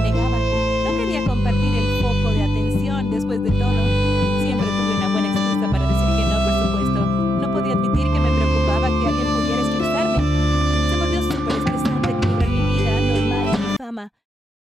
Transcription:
Already playing: A1 A3 E4 C5 E5
0.14 E4 C5
0.52 A3
0.89 E4
1.26 G1 G3 D4 B4
1.62 D4
2.00 G1 G3
2.36 D4
2.74 G3
3.11 D4
3.48 G1 G3 A4 B4 G5 B5
3.67 D4
3.85 G3
4.04 D4
4.22 G3
4.41 D4
4.60 G3 D5
4.78 D4
4.97 G3
5.15 D4
5.34 G3 D5
5.52 D4
5.71 C2 C3 C5 E5 D6
5.89 G3
6.08 E4
6.26 G3
6.45 G4
6.64 G3
6.81 C3
7.00 G3
7.18 E4
7.36 G3
7.55 G4
7.74 G3
7.92 D2 D3 F4
7.96 C5
8.12 A3
8.31 C4
8.49 A3
8.67 F4
8.86 A3
9.05 D3 D5
9.24 A3
9.43 C4
9.61 A3
9.80 F4 E5
9.99 A3
10.17 D2 D3 D5
10.35 A3
10.54 C4
10.74 A3
10.91 F4
11.10 A3
11.29 D3, snare
11.48 A3, snare
11.66 C4 G5, high tom
11.85 A3, mid tom
12.03 F4 F5, mid tom
12.22 A3, floor tom
12.40 G1 G3 A4 B4 G5 B5, kick, closed hi-hat
12.59 D4
12.78 D4 G4, closed hi-hat
12.96 D4
13.14 G4 A4, closed hi-hat
13.33 D4
13.46 E5
13.52 G3 B3 D5, snare, closed hi-hat
13.70 D4

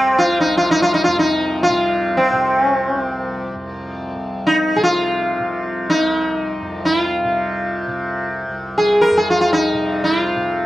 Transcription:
Already playing: C2 F2 C3 C4
0.19 F4
0.41 D#4
0.45 C2
0.57 F4
0.71 D#4
0.82 F4
0.94 D#4
1.04 F2 F4
1.19 D#4
1.63 F4
1.70 C3
2.17 C4
2.33 C3
2.63 C#4
2.75 C4
2.88 C#4
2.93 C2
3.00 C4
3.55 F2
4.16 F2
4.47 D#4
4.76 C3 G#4
4.83 F4
5.39 C3
5.90 D#4
6.00 C2
6.62 F2
6.85 E4
7.00 F4
7.24 C3
7.87 C3
8.49 C2
8.78 G#4
9.01 A#4
9.11 F2
9.17 G#4
9.30 F4
9.41 F4
9.53 D#4
9.74 C3
10.04 F4
10.36 C3

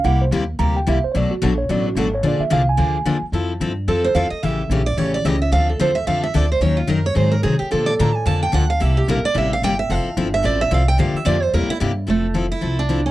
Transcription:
0.04 C2 C3 G3 A#3 E4 G4 F#5
0.21 C5
0.31 D#2 C3 G3 A#3 E4 G4
0.59 D2 C3 G3 A#3 E4 G4 A#5
0.77 G5
0.87 C2 C3 G3 A#3 E4 G4 E5
1.04 C5, muted upright bass stroke
1.12 B1 B2 F#3 A3 D4 C#5
1.16 F#4 D5
1.31 F#4, muted upright bass stroke
1.42 A#1 B2 F#3 A3 D4 F#4 A4
1.58 C#5
1.69 A1 B2 F#3 A3 D4 F#4 D5
1.87 F#4
1.95 G#1 B2 F#3 A3 D4 F#4
1.99 A4
2.14 C#5
2.23 A#1 D3 F3 A#3 D4 G#4 D5
2.39 E5, muted upright bass stroke
2.50 C2 D3 F3 A#3 D4 G#4 F5
2.69 G#5
2.77 D2 D3 F3 A#3 D4 G#4
3.05 E2 D3 F3 A#3 D4 G#4
3.22 muted upright bass stroke
3.32 F2 F3 C4 E4 A4
3.60 G2 F3 C4 E4 A4
3.88 F2 F3 C4 E4 A4
4.04 C5
4.15 E2 F3 C4 E4 A4 F5
4.30 D#5, muted upright bass stroke
4.43 A1 C#3 E3 A3 C#4 G4 E5
4.70 A#1 C#3 E3 A3 C#4 G4
4.86 D5
4.97 A1 C#3 E3 A3 C#4 G4 C#5
5.14 D5
5.25 C#2 C#3 E3 A3 C#4 G4 D#5
5.42 E5
5.52 D2 D3 F3 C4 D4 A4 F5
5.69 A4
5.79 E2 D3 F3 C4 D4 A4 C5
5.95 E5
6.07 F2 D3 F3 C4 D4 A4 F5
6.23 E5
6.34 D2 D3 F3 C4 D4 A4 D5
6.52 C5
6.61 D#2 D#3 F#3 C#4 D#4 A#4 C#5
6.77 F4
6.87 F#2 D#3 F#3 C#4 D#4 A#4
7.06 C#5
7.15 G#2 D#3 F#3 C4 D#4 G#4 C5
7.32 A#4
7.43 C3 D#3 F#3 C4 D#4 G#4
7.59 G4, muted upright bass stroke
7.71 A#2 D3 F3 A#3 D4 A4
7.86 D5
7.99 A2 D3 F3 A#3 D4 A4 A#5
8.15 G#5
8.26 F2 D3 F3 A#3 D4 A4 A5
8.43 G5
8.52 D2 D3 F3 A#3 D4 A4 F#5
8.70 F5
8.80 C2 C3 G3 A#3 E4 G4 E5
8.97 G4
9.08 A#1 C3 G3 A#3 E4 G4 A#4
9.24 D5, muted upright bass stroke
9.34 A1 C3 G3 A#3 E4 G4 E5
9.53 F5
9.62 G1 C3 G3 A#3 E4 G4 G5
9.79 E5
9.89 F1 F3 C4 E4 A4 F5
10.05 muted upright bass stroke
10.17 G1 F3 C4 E4 A4
10.34 E5
10.43 A1 F3 C4 E4 A4 D5
10.61 E5
10.71 C2 F3 C4 E4 A4 F5
10.88 G5
10.98 G2 D3 F3 A#3 D4 G4 F5
11.14 E5, muted upright bass stroke
11.25 F2 D3 F3 A#3 D4 G4 D5
11.42 C5
11.53 E2 C3 G3 A#3 E4 G4 A#4
11.68 E4, muted upright bass stroke
11.80 G2 C3 G3 A#3 E4 G4
12.07 F1 F3 A3 C4 E4 A4
12.34 F3 C4 E4 A4
12.52 E4
12.61 C2 F3 C4 E4 A4
12.79 D4
12.89 F3 C4 E4 A4
13.06 C#4

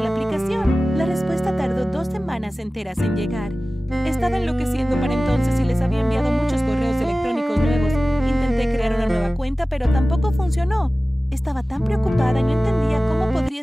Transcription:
Already playing: A1 G3 A3 C4
0.31 G3
0.64 D2 D3 A3 C4
0.68 F#3 F#4
2.97 G1 F3 A#3 D4
3.91 C4
4.19 A#3
4.47 B3
4.76 C4
4.92 F3 A#3 D4
5.07 D4
5.28 A#1
5.36 C4
5.64 F3
5.91 A3
6.20 D4
6.50 C4
7.04 F4
7.22 muted upright bass stroke
7.35 D4
7.56 F1 D#3 A3
7.62 D4 D#4
7.94 D4
8.20 C4
8.50 A#3
8.80 A3
9.09 F3
9.84 C2 D#3 A3 D4
11.76 C2
11.80 A3
12.08 A#1 F3
12.19 D4
13.30 C4

